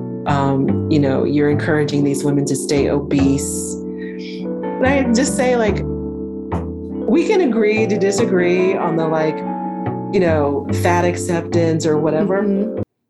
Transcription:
Already playing: B2 F#3 B3 C#4 E4 A4
0.27 F#2
0.65 G2 G3 C4 D4 F4
0.70 A4
1.51 A2
1.91 G3 C4 D4 F4
1.96 F#4
2.02 G4
2.77 D#2
3.14 F#3 B3 D4
3.18 E2 E4 G#4
3.26 A4
4.39 F#3 B3 D4
4.44 E4 B4
4.63 C#4 A4
4.85 E2 A3 F#4
5.05 F#3 D4
5.26 C#2
5.64 D2 G3 C4 D4
5.69 E4 A4
6.51 E2
6.90 G3 C4 D4
6.94 E4 A4
7.02 B4
7.55 B4 E5
7.76 A#2 D5 G5
7.97 A4 D5
8.15 B2 F#3 B3 C#4 E4
8.20 A4
8.39 F#3 D#4
8.58 G#3 E4
8.80 A3 F#4
9.00 B3 G#4
9.20 C#4 A4
9.41 F#3 B3 C#4
9.45 D#4 G#5
9.52 E4
9.86 B2
10.27 F#2
10.65 G2 G3 C4 D4 F4
10.71 A4
11.52 A2
11.90 G3 C4 D4
11.95 F4 A4
12.35 A4 D5
12.56 G4 C5
12.77 G#2 F4 B4

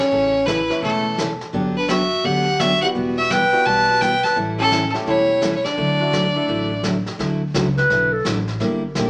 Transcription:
0.00 C#4 C#5
0.11 A1 C#3 E3 A3 C#4 A4, brush sweep
0.45 C#3 E3 A3 C#4 E4 A4 B4, snare, hi-hat pedal
0.70 E3 A3 C#4 E4, snare
0.82 E1 C#3 E3 A3 C#4 A4, brush sweep
1.18 C#3 E3 A3 C#4 A4, snare, hi-hat pedal
1.41 snare
1.53 G1 D3 F#3 B3 D4 G4, brush sweep
1.77 D4 B4
1.88 D3 F#3 B3 D4 F#4 G4 E5, snare, hi-hat pedal
2.23 D2 D3 F#3 B3 D4 G4 F#5, brush sweep
2.60 D3 F#3 B3 D4 F#4 G4 E5, snare, hi-hat pedal
2.82 G3 B3 E4 F#4 G4 F#5
2.95 E1 E3 G3 B3 F#4, brush sweep
3.18 F#4 E5
3.30 E3 G3 B3 F#4 B4 G5, snare, hi-hat pedal
3.53 G3 B3 E4 F#4
3.65 B1 E3 G3 B3 F#4 B4 A5, brush sweep
4.01 E3 G3 B3 F#4 B4 G5, snare, hi-hat pedal
4.23 B4 A5, snare
4.36 A1 E3 G3 C#4 E4 A4, brush sweep
4.59 A3 C#4 E4 G4 A4
4.71 E3 G3 C#4 E4 A4, snare, hi-hat pedal
4.94 A3 C#4 E4 G4, snare
5.06 E1 E3 G3 C#4 E4 A4 C#5, brush sweep
5.41 E3 G3 C#4 E4 A4, snare, hi-hat pedal
5.56 E4 C#5
5.64 D4 D5, snare
5.77 D2 D3 F#3 A3 E4 F#4, brush sweep
6.00 A3 D4 E4 F#4
6.12 D3 F#3 A3 E4 F#4, snare, hi-hat pedal
6.36 A3 D4 E4 A4
6.48 A1 D3 F#3 A3 E4 F#4, brush sweep
6.83 D3 F#3 A3 E4 F#4, snare, hi-hat pedal
7.06 snare
7.19 D2 D3 F#3 A3 E4 F#4, brush sweep, snare
7.54 C#2 D3 F#3 A3 E4 F#4, snare, hi-hat pedal
7.77 B4, snare
7.90 B1 D3 F#3 A3 E4 F#4, brush sweep, snare
8.13 A4
8.25 A1 D3 F#3 A3 E4 F#4, snare, hi-hat pedal
8.48 snare
8.60 G1 D3 G3 A#3 E4 G4, brush sweep, snare
8.95 A#1 D3 G3 A#3 E4 G4, snare, hi-hat pedal

